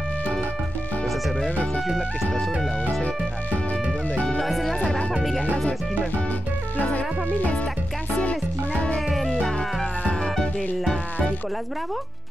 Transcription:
Already playing: D2 D5
0.10 high conga
0.25 A1 D4 F#4 A4, bombo rim, high conga, high timbale, short guiro
0.43 bombo rim, high timbale, short guiro
0.59 A1, bombo low, bombo rim, high conga, high timbale, long guiro
0.75 D5, high timbale
0.91 A1 D4 F#4 A4, bombo rim, high conga, low timbale, short guiro
1.07 D5, bombo rim, low timbale, short guiro
1.24 D2, bombo low, cowbell, long guiro
1.42 E5
1.56 D4 F#4 A4 F#5, bombo rim, cowbell, high conga, short guiro
1.74 F#5, short guiro
1.89 A1, cowbell, low conga, long guiro
2.11 A5
2.21 F#2 D4 F#4 A4, bombo low, bombo rim, cowbell, high conga, low timbale, short guiro
2.34 A5
2.39 short guiro
2.54 D2 F#5, bombo low, cowbell, long guiro
2.87 D4 F#4 A4 E5, bombo rim, cowbell, high conga, short guiro
3.03 D5, short guiro
3.19 A1 D5, cowbell, low conga, long guiro
3.36 D5
3.52 F#2 D4 F#4 A4, bombo low, bombo rim, cowbell, high conga, low timbale, short guiro
3.68 D5, short guiro
3.84 D2, bombo low, cowbell, low conga, long guiro
3.98 F#5
4.02 E5
4.17 D4 F#4 A4 F#5, bombo rim, cowbell, high conga, short guiro
4.34 F#5, short guiro
4.50 A1, cowbell, low conga, long guiro
4.72 A5
4.83 F#2 D4 F#4 A4, bombo low, bombo rim, cowbell, high conga, low timbale, short guiro
4.93 A5
5.00 short guiro
5.14 D2 F#5, bombo low, cowbell, low conga, long guiro
5.48 D4 F#4 A4, bombo rim, cowbell, high conga, short guiro
5.64 E5, high conga, short guiro
5.80 A1 D5, cowbell, low conga, long guiro
5.97 E5, bombo rim, high timbale
6.13 F#2 D4 F#4 A4 F#5, bombo low, bombo rim, cowbell, high conga, short guiro
6.30 low timbale, short guiro
6.45 A1 C#5, bombo low, cowbell, long guiro
6.62 A4
6.79 C#4 E4 A4 B4, bombo rim, cowbell, high conga, short guiro
6.94 C#5, short guiro
7.11 E2, cowbell, low conga, long guiro
7.44 C#2 C#4 E4 A4, bombo low, bombo rim, cowbell, high conga, short guiro
7.61 short guiro
7.77 A1, bombo low, cowbell, low conga, long guiro
8.09 C#4 E4 A4, bombo rim, cowbell, high conga, short guiro
8.26 short guiro
8.42 E2, cowbell, low conga, long guiro
8.59 C#5, bombo rim
8.75 C#2 C#4 E4 A4, bombo low, bombo rim, cowbell, high conga, low timbale, short guiro
8.91 D5, short guiro
9.07 D2, bombo low, cowbell, low conga, long guiro
9.24 E5
9.39 D4 F#4 A4 F#5, bombo rim, cowbell, high conga, short guiro
9.57 F#5, short guiro
9.73 A1, cowbell, low conga, long guiro
9.78 G5
9.94 A5
10.04 F#2 D4 F#4 A4 A5, bombo low, bombo rim, cowbell, high conga, low timbale, short guiro
10.20 D5, short guiro
10.36 D2 D4 F#4 A4 D5 F#5, bombo low, high conga, high timbale, long guiro
10.86 D2 D4 F#4 A4 D5 F#5, bombo low, high conga, high timbale, long guiro
11.19 D2 D4 F#4 A4 D5 F#5, bombo low, high conga, high timbale, long guiro

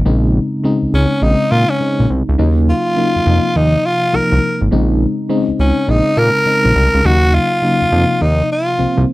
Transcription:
0.05 A#1 C#3 G#3 C4 D#4
0.64 C#3 G#3 C4 D#4
0.82 C#2
0.93 C#2 C#4
1.22 A#1 C#3 G#3 C4 D#4
1.51 A#2 F4
1.70 C#4
1.80 C#3 G#3 C4 D#4
2.00 A#1
2.10 C2
2.29 C#2
2.38 D#2 C#3 F#3 A#3 D#4
2.70 F4
2.96 C#3 F#3 A#3 D#4
3.16 F2
3.26 F2 C3 F3 A#3 D#4
3.56 D#2 D#4
3.86 F4
4.13 C2 C3 F3 A#3 D#4 A#4
4.32 C2
4.61 G#1
4.71 A#1 C#3 G#3 C4 D#4
5.29 C#3 G#3 C4 D#4
5.48 C#2
5.59 C#2 C#4
5.87 A#1 C#3 G#3 C4 D#4
6.17 A#2 A#4
6.46 C#3 G#3 C4 D#4
6.65 A#1
6.76 C2
6.94 C#2
7.04 D#2 C#3 F#3 A#3 D#4 F#4
7.34 F4
7.62 C#3 F#3 A#3 D#4
7.82 F2
7.91 F2 C3 F3 A#3 D#4
8.21 D#2 D#4
8.52 F4
8.78 C2 C3 F3 A#3 C4
8.98 C2

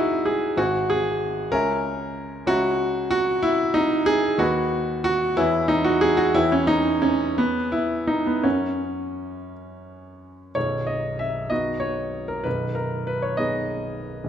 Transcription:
Already playing: C#2 D#4 E4 F#4 G#4 C#5 E5 G#5
0.25 G#4
0.57 G#1 F#4 C5 F#5 G#5
0.90 G#4
1.51 C#2 A#4 C#5 E5 G#5
2.46 C#2 F#4 C#5 E5 A#5
3.11 F#4
3.43 E4
3.74 D#4
4.06 G#4
4.38 D#2 F#4 B4 D#5 B5
5.04 F#4
5.36 E2 E4 B4 C#5 G#5
5.68 D#4
5.84 F#4
6.01 G#4
6.17 F#4
6.34 E2 E4 B4 C#5 G5
6.52 C#4
6.67 D#4
7.02 C#4
7.38 B3
7.72 E4
8.07 D#4
8.26 B3
8.43 F#2 C#4 A#4 C#5 F#5
10.55 B0 B1 C#5
10.87 D#5
11.19 E5
11.50 B3 D#4 F#4 D#5
11.80 C#5
12.28 A#4
12.44 B0 B1 B4
12.75 A#4
13.07 B4
13.22 C#5
13.37 B3 D#4 G#4 D#5
14.24 A#1

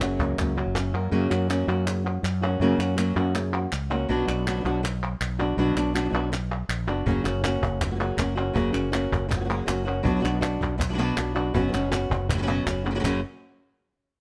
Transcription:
Already playing: F#1 F#2 F#3 F#4
0.01 C#3 F#3 A#3 C#4 F#4, cajon slap, clap
0.19 C#2 A#3, cajon bass
0.37 C#2 C#3 F#3 A#3 C#4 F#4, cajon bass, cajon slap, clap
0.57 F#3 A#3 C#4 F#4, clap
0.66 F#1
0.75 C#4, muted nylon-string guitar stroke, cajon slap, clap
0.93 F#2 A#3 C#4 F#4 A#4
1.12 F#2 C#3 F#3 A#3 C#4 F#4
1.31 F#2 A#3 C#4 F#4, clap
1.49 F#3 A#3 C#4 F#4, muted nylon-string guitar stroke, clap
1.67 F#2 A#3 C#4 F#4, clap
1.86 C#3 F#3 A#3 C#4 F#4, muted nylon-string guitar stroke, clap
2.04 A#3 C#4 F#4
2.23 F#2, muted nylon-string guitar stroke, clap
2.41 A#3 C#4 F#4
2.60 F#2 C#3 F#3 A#3 C#4 F#4
2.78 F#2 A#3 C#4 F#4, clap
2.97 F#3 A#3 C#4 F#4, muted nylon-string guitar stroke, clap
3.16 F#2 A#3 C#4 F#4
3.34 C#3 F#3 A#3 C#4 F#4, muted nylon-string guitar stroke, clap
3.53 A#3 C#4 F#4
3.72 C#2, muted nylon-string guitar stroke, clap
3.90 A#3 C#4 F#4, clap
4.09 B1 B2 F#3 B3 D4 F#4
4.28 B1 B3 D4 F#4, clap
4.46 F#3 B3 D4 F#4, clap
4.56 F#3 B3 D4 F#4
4.60 F#3 B3 D4 F#4
4.64 B1 B2 F#3 B3 D4 F#4
4.83 muted nylon-string guitar stroke, clap
5.03 clap
5.21 B1, clap
5.39 B3 D4 F#4
5.57 B1 B2 F#3 B3 D4 F#4
5.75 B1 B3 D4 F#4, clap
5.94 F#3 B3 D4 F#4, clap
6.00 F#3 B3 D4 F#4
6.05 F#3 B3 D4 F#4
6.09 B1 F#3 B3 D4 F#4
6.13 B2 F#3 B3 D4 F#4
6.32 muted nylon-string guitar stroke, clap
6.69 A#1, clap
6.87 F#1 B3 D4 F#4
7.06 F#1 C#3 F#3 A#3 C#4 F#4, cajon bass
7.24 F#1 A#3 C#4 F#4, clap
7.43 A#3 C#4 F#4, cajon slap, clap
7.61 F#1, cajon bass
7.81 muted nylon-string guitar stroke, cajon bass, cajon slap, clap
7.86 F#3 A#3 C#4 F#4
7.90 F#3 A#3 C#4 F#4
7.95 F#3 A#3 C#4 F#4
8.00 C#3 F#3 A#3 C#4 F#4, clap
8.17 F#1 F#3 A#3 C#4 F#4, cajon bass, cajon slap, clap
8.36 A#3 C#4 F#4
8.55 F#1 C#3 F#3 A#3 C#4 F#4, cajon bass
8.73 F#1 A#3 C#4 F#4, clap
8.93 A#3 C#4 F#4, cajon slap, clap
9.12 F#1, cajon bass, clap
9.30 muted nylon-string guitar stroke, cajon bass, clap
9.35 F#3 A#3 C#4 F#4
9.40 F#3 A#3 C#4 F#4
9.45 F#3 A#3 C#4 F#4
9.49 C#3 F#3 A#3 C#4 F#4, clap
9.67 F#1 F#3 A#3 C#4 F#4, cajon slap, clap
9.86 A#3 C#4 F#4, clap
10.05 B1 B2 F#3 B3 D4 F#4, cajon bass
10.15 F#3 B3 D4 F#4
10.19 F#3 B3 D4 F#4
10.24 B1 B2 F#3 B3 D4 F#4, clap
10.42 B3 D4 F#4, cajon slap, clap
10.61 B1, cajon bass, clap
10.80 muted nylon-string guitar stroke, cajon bass, cajon slap, clap
10.89 F#3 B3 D4 F#4
10.93 F#3 B3 D4 F#4
10.98 B2 F#3 B3 D4 F#4
11.16 B1 F#3 B3 D4 F#4, cajon slap, clap
11.35 B3 D4 F#4
11.53 F#1 B2 F#3 B3 C#4 F#4, cajon bass
11.63 F#3 B3 C#4 F#4
11.68 F#3 B3 C#4 F#4
11.73 F#1 B2 F#3 B3 C#4 F#4, clap
11.91 B3 C#4 F#4, cajon slap, clap
12.10 F#1, cajon bass
12.29 muted nylon-string guitar stroke, cajon bass, clap
12.33 F#3 B3 C#4 F#4
12.38 F#3 B3 C#4 F#4
12.42 F#3 B3 C#4 F#4
12.47 B2 F#3 B3 C#4 F#4
12.66 F#1 F#3 B3 C#4 F#4, cajon bass, cajon slap, clap
12.85 B3 C#4 F#4
12.91 C#3 F#3 A#3 C#4 F#4
12.96 C#3 F#3 A#3 C#4 F#4
13.00 F#1 C#3 F#3 A#3 C#4 F#4
13.04 F#2 C#3 F#3 A#3 C#4 F#4, cajon bass, clap

